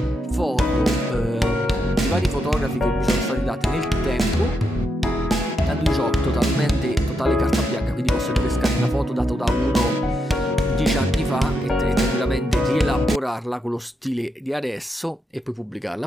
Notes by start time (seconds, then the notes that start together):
Already playing: C#3 F#3 B3 C#4 D#4 B4
0.03 B1
0.31 B1
0.59 B1 C#4 D#4 B4, kick
0.72 B1
0.86 B1, snare
1.14 E1
1.41 F#1 A#3 C#4 F#4 A#4, kick
1.70 F#1, kick
1.84 F#1
1.97 F#1, snare
2.11 F#2
2.25 F#1, kick
2.53 F#1, kick
2.81 F#1 C#4 F#4 A#4
2.95 F#1
3.08 F#1, snare
3.36 F#1
3.64 E1 E3 G#3 B3 E4 F#4 G#4, kick
3.92 E1, kick
4.06 E1
4.20 E1, snare
4.33 E2, mid tom
4.47 E1
4.61 mid tom
4.75 E1
5.03 E1 E4 F#4 G#4 A#5, kick
5.17 E1
5.31 E1 G#5, snare
5.58 B1 E5, mid tom
5.86 C#2 C#3 C#4 E4 G#4, kick
6.14 C#2, kick
6.28 C#2
6.42 C#2, snare
6.56 C#3
6.69 C#2, kick
6.97 C#2, kick
7.25 C#2 C#4 E4 G#4
7.39 C#2
7.53 C#2, snare
7.81 A#1
8.08 B1 F#3 B3 C#4 D#4 B4, kick
8.36 B1, kick
8.50 B1
8.64 B1, snare
8.78 B2
8.92 B1
9.20 B1
9.47 B1 C#4 D#4 B4, kick
9.61 B1
9.75 B1 B5, snare
10.03 E1 F#5
10.31 F#1 A#3 C#4 F#4 A#4, kick
10.58 F#1, kick
10.72 F#1
10.86 F#1, snare
11.00 F#2
11.14 F#1, kick
11.42 F#1, kick
11.70 F#1 C#4 F#4 A#4
11.84 F#1
11.97 F#1, snare
12.25 A#1
12.53 B1 F#3 B3 C#4 D#4 B4, kick
12.81 B1, kick
12.95 B1
13.08 B1, snare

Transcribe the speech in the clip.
foto ehm, di vari fotografi che mi sono state date nel tempo. Dando io ho totalmente totale carta bianca, quindi posso ripescare una foto data da uno dieci anni fa e, e, tranquillamente rielaborarla con lo stile di adesso e poi pubblicarla.